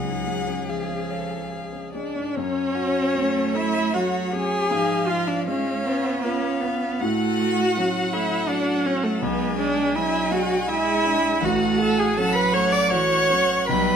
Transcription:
Already playing: C#2 F#3 G#4 F#5
0.05 G#2
0.27 G#3
0.47 C#4
0.69 F3 G#4 F5
0.89 C#4
1.10 A4 C#5
1.30 G#5
1.51 G#4
1.72 C#4
1.93 G#3 D4 D5
2.15 G#2
2.35 F#2 C#4 C#5
2.75 F#4
3.15 A3 C#4
3.54 A3 E4 E5
3.94 F#3 F#4 C#5 F#5
4.33 C#4 G#4 G#5
4.70 G#2 F3 F5
5.07 F4 F5
5.27 D4 D5
5.47 G#3 C#4 C#5 F5
5.85 B3
6.22 B3 C#4 F4 B4 F5
6.61 B3 C#4
7.00 A2 A3 F#4 F#5
7.40 F#4
7.77 F#3 C#4
8.13 A3 E4 E5
8.48 F#3 D4 F#4 D5
8.86 C#4 C#5
9.03 A3 A4
9.22 B1 G#3 B3 B4 G#5
9.58 D4 G#4 D5
9.94 F#3 D4 E4 E5
10.31 G#3 F#4 F#5
10.68 G#3 E4 G#4 E5
11.04 D4
11.41 A1 A3 F#4 F#5
11.79 F#4 A4 A5
11.97 G#4 G#5
12.15 F#3 C#4 A4 F#5 A5
12.33 B4 B5
12.52 A3 C#5 C#6
12.71 D5 D6
12.88 F#4 C#5 F#5 C#6
12.93 E3
13.30 F#3 C#4
13.66 B1 B4 B5
13.70 G3 G5

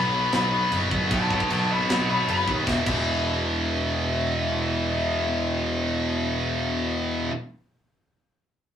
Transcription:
Already playing: B1 B2 F#3 B3 B5
0.13 B2 F#3 B3
0.32 B1 B2 F#3 B3 B5, snare, china
0.52 B2 F#3 B3
0.71 F#1 B2 F#3 B3, china
0.91 F#1 B2 F#3 B3, kick
1.10 B1 B2 F#3 B3 F#5 A5, kick, china
1.29 B2 F#3 B3 F#5, kick
1.34 A5
1.40 kick
1.50 B1 B2 F#3 B3 F#5 A5, china
1.70 B2 F#3 B3 D#5 B5
1.89 B1 B2 F#3 B3 D#5 B5, snare, china
2.09 B2 F#3 B3 D#5 B5
2.28 F#1 B2 F#3 B3 B5, china
2.47 D#2 B2 F#3 B3, kick
2.66 E1 E2 B2, kick, snare
2.70 E3
2.85 E1 E2 B2 E3, kick, crash

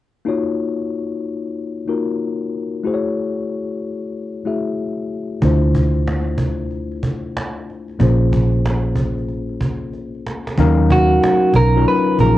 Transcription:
0.25 A#3 D#4 F4 F#4 C#5
1.87 A#3 D#4 F4 F#4 A#4
2.83 A3 E4 F#4 G#4 C5
2.94 C#5
4.45 A3 E4 F#4 G#4 E5
5.42 D2 A3 D4 E4 F4 C5, cajon bass
5.63 cajon slap
5.75 cajon bass
5.94 cajon slap
6.07 cajon slap
6.24 cajon slap
6.38 cajon bass
6.60 cajon slap
6.71 cajon slap
6.92 cajon slap
7.03 cajon bass, cajon slap
7.23 cajon slap
7.37 cajon slap
7.57 cajon slap
7.70 cajon slap
7.88 cajon slap
7.99 A#1 A#3 C#4 F4 G#4 C5, cajon bass
8.22 cajon slap
8.33 cajon bass
8.52 cajon slap
8.66 cajon slap
8.82 cajon slap
8.96 cajon bass
9.18 cajon slap
9.28 cajon slap
9.49 cajon slap
9.61 cajon bass, cajon slap
9.81 cajon slap
9.93 cajon slap
10.15 cajon slap
10.27 cajon slap
10.47 cajon slap
10.58 D#2 F#3 C#4 D#4 A#4 F5, cajon bass
10.79 cajon slap
10.90 F#4, cajon bass
11.10 cajon slap
11.24 cajon slap
11.40 cajon slap
11.54 B1 A#4, cajon bass
11.76 F#3 C#4 D#4 F4 A#4, cajon slap
11.87 B4, cajon slap
12.07 cajon slap
12.19 A#1 F#3 C#4 D#4 F4 G#4 A#4, cajon bass, cajon slap

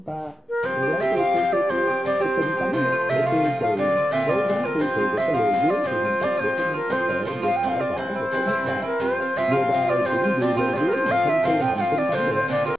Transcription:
0.49 A#4
0.63 G2 F3 C4 G4 C5
0.83 F3 C4 G4
1.00 G2 F3 C4 G4 E5
1.16 G2 F3 C4 G4 F5
1.35 G2 F3 C4 G4
1.52 F3 C4 G4 D5
1.69 G2 F3 C4 G4 C5
1.87 F3 C4 G4
2.05 G2 F3 C4 G4 D5
2.20 G2 F3 C4 G4 C5
2.41 G2 F3 C4 G4
2.57 F3 C4 G4
2.73 C3 F3 A3 F4 C5
2.92 F3 A3 F4
3.09 C3 F3 A3 F4 E5
3.26 C3 F3 A3 F4 F5
3.44 C3 F3 A3 F4
3.61 F3 A3 F4 F5
3.77 A#2 D3 C4 F4 D5
3.95 D3 C4 F4
4.11 A#2 D3 C4 F4 E5
4.28 A#2 D3 C4 F4 D5
4.48 A#2 D3 C4 F4
4.63 D3 C4 F4 A#4
4.79 G2 F3 C4 F4 C5
4.98 F3 C4 F4
5.17 G2 F3 C4 F4 E5
5.34 G2 F3 C4 F4 F5
5.53 G2 F3 C4 F4
5.68 F3 C4 F4 D5
5.84 G2 F3 C4 F4 C5
6.04 F3 C4 F4
6.20 G2 F3 C4 F4 D5
6.37 G2 F3 C4 F4 C5
6.57 G2 F3 C4 F4
6.74 F3 C4 F4 A#4
6.90 A2 F3 C4 F4 C5
7.09 F3 C4 F4
7.25 A2 F3 C4 F4
7.42 A2 F3 C4 F4 F5
7.56 G5
7.63 A2 F3 C4 F4
7.69 F5
7.79 F3 C4 F4 D5
7.97 G2 E3 C4 E4 C5
8.15 E3 C4 E4
8.32 G2 E3 C4 E4
8.47 G2 E3 C4 E4
8.66 G2 E3 C4 E4
8.82 E3 C4 E4 A#4
9.00 G2 F3 C4 F4 C5
9.20 F3 C4 F4
9.36 G2 F3 C4 F4 E5
9.51 G2 F3 C4 F4 F5
9.73 G2 F3 C4 F4
9.88 F3 C4 F4 D5
10.05 G2 F3 C4 F4 C5
10.24 F3 C4 F4
10.40 G2 F3 C4 F4 D5
10.57 G2 F3 C4 F4 C5
10.73 G2 F3 C4 F4 C5 D5
10.89 F4 A#4
10.93 F3 C4 C5
11.06 A2 F3 C4 F4
11.11 F5
11.27 F3 C4 F4 E5
11.43 A2 F3 C4 F4 F5
11.60 A2 F3 C4 F4 G5
11.77 A2 F3 C4 F4 G5
11.81 F5
11.96 F3 C4 F4 D5
12.12 A#2 D3 C4 F4 C5
12.31 D3 C4 F4 C5
12.48 A#2 D3 C4 F4 D5
12.65 A#2 D3 C4 F4 A#4

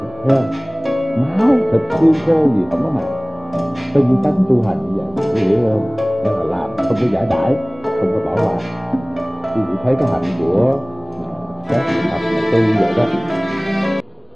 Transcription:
Already playing: D2 A2 A4 C#5 D5
0.29 A1 E5
0.85 E2 C#5
1.39 A4
1.90 A#1 A#4
2.45 F2
2.71 D5
2.99 C#5
3.53 A#1 D5
4.09 G3
5.16 D2 A4
5.71 A2
5.98 C#5
6.25 D5
6.78 A1 E5
7.31 E2 C#5
7.84 A4
8.37 A#1 A#4
8.93 F2
9.16 D5
9.44 E5
9.99 A#1 D5
10.57 F3
11.68 D2 E3 E4 A4 D5
11.87 A2
11.95 F3
12.04 F3
12.21 A3 E4 A4
12.41 A4
12.59 F4
12.75 G3 D4 A4 F5
12.94 E4
13.02 F3
13.13 F3
13.30 A1 G3 E4 G4 C#5 E5
13.48 E2
13.57 G4
13.66 G3
13.83 A3 C#4 E4 C#5

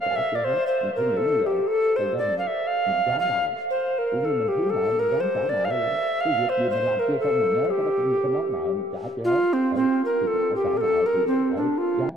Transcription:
Already playing: F5
0.16 E5
0.35 D5
0.44 C5
0.67 C5
0.96 A#4
1.17 A4
1.46 G4
1.67 A4
1.96 C5
2.18 D5
2.38 F5
2.47 E5
2.67 F5
3.20 F5
3.70 C5
3.98 A#4
4.21 A#4
4.25 A4
4.48 G4
4.70 A4
4.99 A#4
5.20 C5
5.49 D5
5.65 F5
5.71 E5
6.21 F5
6.49 C5
6.70 C5
6.99 A#4
7.20 A4
7.65 A4
7.71 G4
9.25 F4
9.53 C4
9.76 C4
10.05 A#4
10.27 A4
10.56 G4
10.77 A4 A#4
11.06 A#4
11.27 C4
11.57 D4
11.78 F4

